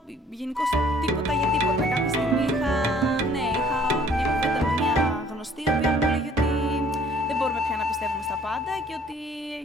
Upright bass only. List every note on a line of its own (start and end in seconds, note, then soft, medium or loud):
0.73 1.22 D2 medium
1.26 1.75 A1 medium
1.79 2.61 A1 medium
2.66 3.16 D2 medium
3.20 4.02 G1 medium
4.08 4.57 D2 medium
4.61 4.94 E2 medium
4.96 5.09 E2 medium
5.67 5.80 D#2 loud
5.85 5.98 D#2 medium
6.02 6.15 D#2 medium
6.37 9.12 D2 medium